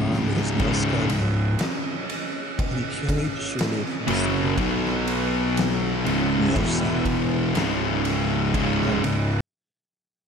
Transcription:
Already playing: C#1 C#2 G#2 C#3 C#4 G#4 D#5
0.13 snare
0.37 snare
0.59 C#1 C#2 G#2 C#3 C#4 G#4 D#5, kick, ride
1.09 C#1 C#2 G#2, ride
1.59 snare, ride
2.10 ride
2.59 kick, ride
3.09 kick, ride
3.59 snare, ride
3.86 snare
4.08 F#1 F#2 C#3 F#3, ride
4.56 B1 B2 F#3 B3 F#4 C#5, kick, ride
4.85 snare
5.07 ride
5.57 snare, ride
6.04 C#1 C#2 G#2 C#3 C#4 G#4 D#5, ride
6.56 E1 E2 B2 E3 E4 B4 F#5, kick, ride
7.05 kick, ride
7.54 C#1 C#2 G#2 C#3 C#4 G#4 D#5, snare, ride
8.05 ride
8.54 C#1 C#2 G#2 C#3, kick, ride
8.82 snare
9.04 C#1 C#2 G#2, ride

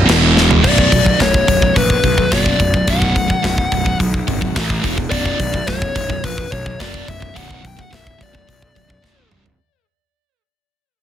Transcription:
0.06 E1 E2 B2 E3, snare, crash
0.37 snare
0.51 floor tom
0.62 B0 B1 F#2 B2 D5, kick, crash
0.78 kick
0.91 B1 F#2, kick, open hi-hat
1.04 B1 F#2, kick
1.19 B0 B1 F#2 C#5, kick, snare, open hi-hat
1.34 kick
1.47 B0 B1 F#2, kick, open hi-hat
1.61 B1 F#2, kick
1.75 A#1 B1 F#2 B4, kick, open hi-hat
1.90 kick
2.03 B1 F#2, kick, open hi-hat
2.17 B1 F#2, kick
2.31 F#1 B1 F#2 B2 D5, kick, snare, open hi-hat
2.46 kick
2.59 B0 B1 F#2, kick, open hi-hat
2.74 B1 F#2, kick
2.87 B0 B1 F#2 B2 F#5, kick, open hi-hat
3.02 kick
3.16 B1 F#2, kick, open hi-hat
3.28 B1 F#2, kick
3.43 B0 B1 F#2, kick, snare, open hi-hat
3.58 kick
3.72 B0 B1 F#2, kick, open hi-hat
3.85 B1 F#2, kick
3.99 B1 F#2, kick, open hi-hat
4.14 kick
4.27 G#1 B1 F#2, kick, open hi-hat
4.41 B1 F#2, kick
4.55 A1 A2 E3 A3, kick, snare, open hi-hat
4.70 kick
4.83 E1 E2 B2 E3, kick, open hi-hat
4.97 E2 B2, kick
5.10 B0 B1 F#2 B2 D5, kick, open hi-hat
5.26 kick
5.39 B1 F#2, kick, open hi-hat
5.53 B1 F#2, kick
5.67 B0 B1 F#2 C#5, kick, snare, open hi-hat
5.82 kick
5.96 B0 B1 F#2, kick, open hi-hat
6.09 B1 F#2, kick
6.24 A#1 B1 F#2 B4, kick, open hi-hat
6.38 kick
6.52 B1 F#2 C#5, kick, open hi-hat
6.66 B1 F#2, kick
6.80 F#1 B1 F#2 B2 D5, kick, snare, open hi-hat
6.94 kick
7.07 B0 B1 F#2 E5, kick, open hi-hat
7.20 B1 F#2, kick
7.34 B0 B1 F#2 B2 F#5, kick, open hi-hat
7.51 kick
7.63 B1 F#2, kick, open hi-hat
7.67 G5
7.77 B1 F#2, kick
7.81 F#5
7.91 B0 B1 F#2 E5, kick, snare, open hi-hat
8.07 kick
8.18 B0 B1 F#2, kick, open hi-hat
8.23 D5
8.33 B1 F#2, kick
8.47 B1 F#2, kick, open hi-hat
8.62 kick
8.75 B0 B1 F#2, kick, open hi-hat
8.89 B1 F#2, kick
9.02 B0 B1 F#2 B2, kick, snare
9.30 C1 C2 G2 C3, mid tom
9.45 C2 G2, floor tom

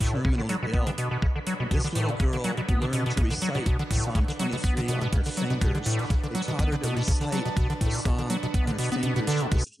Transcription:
Already playing: D4 B4 B5
0.00 A2, kick, open hi-hat
0.14 B2
0.25 C#3, kick
0.38 D3
0.49 F#3, open hi-hat
0.62 B2
0.74 B3, kick
0.87 D3, open hi-hat
0.98 B2, open hi-hat
1.11 B2
1.22 C#3, kick
1.36 D3
1.47 F#3, open hi-hat
1.60 B2
1.71 B2, kick, closed hi-hat
1.84 D3, closed hi-hat
1.95 A2, open hi-hat
2.09 B2, closed hi-hat
2.20 C#3, kick, closed hi-hat
2.33 D3, closed hi-hat
2.44 F#3, open hi-hat
2.57 B2 F#5, closed hi-hat
2.69 B3, kick, closed hi-hat
2.82 D3, closed hi-hat
2.93 B2, open hi-hat
3.06 B2, closed hi-hat
3.17 C#3, kick, closed hi-hat
3.30 D3, closed hi-hat
3.42 F#3, open hi-hat
3.55 B2, closed hi-hat
3.66 B2, kick, closed hi-hat
3.79 D3, closed hi-hat
3.91 A2, kick, open hi-hat
4.04 B2, closed hi-hat
4.15 C#3, kick, closed hi-hat
4.28 D3, closed hi-hat
4.39 F#3, open hi-hat
4.53 B2, closed hi-hat
4.64 B3, kick, closed hi-hat
4.77 D3, open hi-hat
4.88 B2, open hi-hat
5.01 B2, closed hi-hat
5.13 C#3, kick, closed hi-hat
5.26 D3, closed hi-hat
5.37 F#3, open hi-hat
5.50 B2, closed hi-hat
5.61 B2, kick, closed hi-hat
5.75 D3, closed hi-hat
5.86 A2, open hi-hat
5.99 B2, closed hi-hat
6.10 C#3, kick, closed hi-hat
6.23 D3, closed hi-hat
6.35 F#3, open hi-hat
6.48 B2 A5, closed hi-hat
6.59 B3, kick, closed hi-hat
6.72 D3, closed hi-hat
6.83 B2, open hi-hat
6.97 B2, closed hi-hat
7.08 C#3, kick, closed hi-hat
7.21 D3, closed hi-hat
7.32 F#3, open hi-hat
7.45 B2, closed hi-hat
7.57 B2, kick, closed hi-hat
7.70 D3, closed hi-hat
7.81 A2, kick, open hi-hat
7.94 B2, closed hi-hat
8.05 C#3, kick, closed hi-hat
8.19 D3, closed hi-hat
8.30 F#3, open hi-hat
8.43 B2, closed hi-hat
8.54 B3, kick, closed hi-hat
8.67 D3, open hi-hat
8.78 B2, open hi-hat
8.92 B3, closed hi-hat
9.03 B2, closed hi-hat
9.16 B2, closed hi-hat
9.27 D3, open hi-hat
9.40 B2, closed hi-hat
9.52 B2, kick, closed hi-hat
9.59 E5

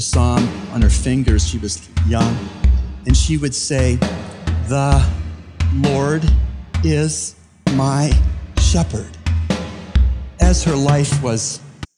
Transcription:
0.13 floor tom
0.37 snare
0.82 kick, floor tom
1.28 kick, floor tom
1.97 floor tom
2.21 snare
2.64 kick
3.10 kick, floor tom
3.78 floor tom
4.02 snare
4.47 floor tom
4.92 kick, floor tom
5.60 floor tom
5.84 snare
6.28 kick
6.74 floor tom
7.67 snare
8.11 kick, floor tom
8.57 kick, floor tom
9.26 floor tom
9.50 snare
9.95 kick
10.42 kick, snare
10.66 snare
10.88 high tom
11.12 high tom

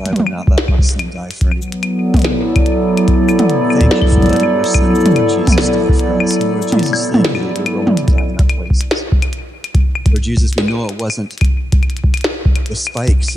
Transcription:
0.06 closed hi-hat, mid tom
0.13 closed hi-hat, mid tom
0.20 mid tom
0.27 claves
0.47 kick
0.58 snare, closed hi-hat
0.68 kick, claves
0.79 kick
0.89 closed hi-hat
0.99 closed hi-hat, claves
1.31 closed hi-hat
1.41 F#3, kick, closed hi-hat
1.45 B3
1.52 claves
1.62 shaker
1.72 closed hi-hat
1.80 E4, closed hi-hat, claves
1.86 A4
1.93 D5
2.14 kick, closed hi-hat, mid tom
2.17 closed hi-hat
2.19 closed hi-hat
2.22 snare, closed hi-hat
2.24 closed hi-hat, claves
2.56 kick, closed hi-hat, claves
2.66 closed hi-hat
2.97 closed hi-hat, claves
3.08 kick, closed hi-hat
3.29 claves, shaker
3.39 closed hi-hat, mid tom
3.50 closed hi-hat
3.70 claves
3.81 kick, closed hi-hat
3.83 kick
3.86 kick
3.89 kick, snare, closed hi-hat
4.02 kick, claves
4.12 kick
4.17 kick
4.22 kick, closed hi-hat
4.26 kick, closed hi-hat
4.29 closed hi-hat
4.33 closed hi-hat
4.36 closed hi-hat
4.40 closed hi-hat, claves
4.64 closed hi-hat
4.74 kick, closed hi-hat, claves
4.95 shaker
5.00 shaker
5.06 closed hi-hat, mid tom, shaker
5.11 shaker
5.16 closed hi-hat, claves
5.47 kick, closed hi-hat, mid tom
5.52 claves
5.58 snare, closed hi-hat
5.89 kick
5.99 closed hi-hat
6.20 claves
6.31 closed hi-hat
6.41 closed hi-hat
6.62 shaker
6.72 closed hi-hat, mid tom
6.79 closed hi-hat
6.83 closed hi-hat
6.86 closed hi-hat
6.93 claves
7.14 mid tom
7.25 snare, closed hi-hat
7.35 claves
7.56 closed hi-hat
7.66 closed hi-hat, claves
7.87 mid tom
7.97 closed hi-hat
8.08 kick, closed hi-hat
8.18 claves
8.39 kick, closed hi-hat
8.49 closed hi-hat, claves
8.70 kick
8.81 closed hi-hat
8.91 snare, closed hi-hat, claves
9.12 kick
9.22 closed hi-hat, claves
9.33 closed hi-hat
9.64 closed hi-hat, claves
9.74 kick, closed hi-hat
9.95 claves
10.06 kick, closed hi-hat
10.16 closed hi-hat
10.37 kick
10.53 closed hi-hat
10.58 snare, closed hi-hat
10.68 claves
10.89 closed hi-hat
10.99 closed hi-hat
11.10 claves
11.31 closed hi-hat
11.38 closed hi-hat
11.41 kick, closed hi-hat, claves
11.45 closed hi-hat
11.72 kick, closed hi-hat
11.83 closed hi-hat, claves
11.90 closed hi-hat
11.97 closed hi-hat
12.04 kick
12.14 closed hi-hat, claves
12.17 closed hi-hat
12.21 snare, closed hi-hat
12.24 closed hi-hat
12.45 kick
12.56 closed hi-hat, claves
12.66 closed hi-hat
12.87 claves
12.97 closed hi-hat
13.08 kick, closed hi-hat
13.28 claves

